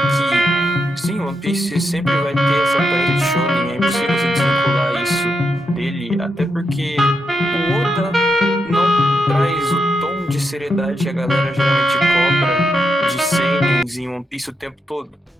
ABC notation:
X:1
M:4/4
L:1/16
Q:1/4=104
K:Bbdor
V:1 name="Tenor saxophone"
D2 F4 z8 D2 | D3 F3 E2 D2 D B, B,2 D2- | D2 F4 z8 z2 | A2 F4 A2 B2 B2 A4 |
A8 z6 D2 | D3 F3 E2 D2 D E D2 F2 |]
V:2 name="Clean electric guitar" clef=bass
D,2 z F,2 D,2 F,2 z G,2 F,2 D,2 | D,2 z F,2 D,2 F,2 z G,2 F,2 D,2 | D,2 z F,2 D,2 F,2 z G,2 F,2 D,2 | D,2 z F,2 D,2 F,2 z G,2 F,2 D,2 |
D,2 z F,2 z2 D,2 z G,2 F,2 D,2 | D,2 z F,2 D,2 F,2 z3 F,2 D,2 |]